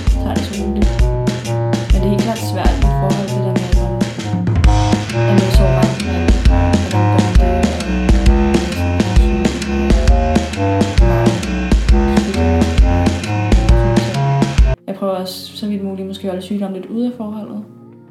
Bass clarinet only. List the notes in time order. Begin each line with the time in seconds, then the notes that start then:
0.07 F2
0.53 C#2
0.83 A#2
0.99 B2
1.45 A#2
1.90 B2
2.36 G#2
2.65 F#2
2.82 C#3
3.27 B2
3.73 A#2
4.18 G#2
4.64 G#2
5.10 A#2
5.54 C3
6.00 E2
6.45 F2
6.91 G#2
7.35 D#2
7.81 B1
8.10 C2
8.26 C#2
8.72 F2
9.00 G#2
9.16 C#2
9.63 C#2
9.91 D2
10.08 D#2
10.53 G2
10.98 A#2
11.44 B1
11.89 C#2
12.34 E2
12.78 F2
13.24 G#2
13.52 A2
13.69 A#2
14.14 C#3
14.58 C3